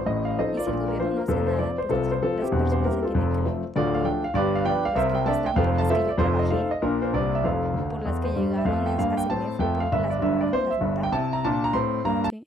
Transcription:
0.06 A1 A2 D#5
0.25 F5
0.38 F3 C4 D#4 A4 C5 D#5
0.57 F4 A#4 D5
0.67 A#1 A#2
0.88 A#4
0.99 F3 A#3 D4 F4 C5
1.18 A#4
1.28 F1 F2 C4 F4 A4
1.47 C5
1.58 F3 C4 D5
1.78 C5
1.89 C2 C3 C4 F4 A4
2.11 C5
2.22 F3 C4 F4 A4
2.42 C4 E4 G4
2.52 E1 E2
2.72 C5
2.84 G3 A#3 C4 E4 G4 A#4
3.03 C4 F4 A4
3.14 F1 F2
3.46 F3 A3 C4
3.76 D1 D2 F4 A4 D5
3.94 F5
4.04 F3 A3 D4 G5
4.24 F5
4.34 G1 G2 G4 B4 D5
4.55 F5
4.65 F3 B3 D4 B4 D5 G5
4.85 F5
4.95 C2 C3 A#4 C5 E5
5.15 G5
5.25 A3 C4 D4 D5 E5 A5
5.46 G5
5.56 F1 F2 A4 C5 F5
5.78 A5
5.89 A3 C4 F4 A4 C5 E5
6.09 D5
6.18 F1 F2 F4 A4 C5
6.39 D#5
6.50 A3 C4 D#4 A4 C5 F5
6.71 D#5
6.81 A#1 A#2 A#3 D4 F4 A#4
7.02 C5
7.13 C2 C3 A#3 C4 G4 D5
7.35 E5
7.44 F1 F2 A4 C5 F5
7.74 D2 D3
8.05 E2 E3
8.24 C5
8.36 G2 G3
8.57 E5
8.65 F2 A3 F5
8.86 G5
8.98 G2 A#3 F5
9.17 G5
9.30 A2 C4 A5
9.59 F2 A3 G5
9.80 F5
9.92 G1 G2 E5
10.10 D5
10.22 G1 G2 E5
10.41 D5
10.52 A#3 C4 E4 C5
10.71 E5
10.81 G1 G2
11.03 G5
11.12 C3 E4 A5
11.33 A#5
11.44 A#2 D4 A5
11.64 A#5
11.73 A2 C4 C6
12.05 G2 A#3 A#5
12.24 A5

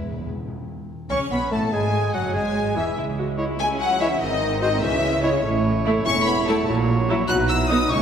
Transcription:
Already playing: E1 E2 G#3 E4 B4
0.04 E2
0.11 E2
0.19 E2
0.27 E2
0.34 E2
0.48 E2
1.09 C#2 C#3 C#4 C#5 C#6
1.31 B1 B2 B3 B4 B5
1.51 A1 A2 A3 A4 A5
1.72 G#1 G#2 G#3 G#4 G#5
2.14 F#1 F#2 F#3 F#4 F#5
2.34 G#1 G#2 G#3 G#4 G#5
2.76 E1 E2 E3 E4 E5
2.97 C#2 G#3 E4
3.18 F#4
3.38 G#3 E4 C#5
3.60 G#3 C#4 G#5
3.80 F#3 F#5
4.00 E3 G#3 E4 C#5 E5
4.21 G#1 G#2 D#3 C4 D#4 D#5
4.61 D#3 G#3 F#4 C5 D#5
4.82 C#2 C#3 E3 G#3 C#4 E5
5.23 C#3 G#3 E4 C#5
5.44 A1 A2 A3 E4 C#5
5.85 A3 E4
6.05 E1 E2 A3 C#4 E4 C#5 C#6
6.25 B3 B5
6.46 A3 E4 A5
6.67 A#1 A#2 F#3 E4 C#5
7.09 F#3 E4
7.28 B1 B2 F#3 D#4 F#4 B4 F#6
7.49 E4 E6
7.68 B3 D#4 D#6
7.89 C#2 C#3 G#3 C#4 E4 C#5 C#6

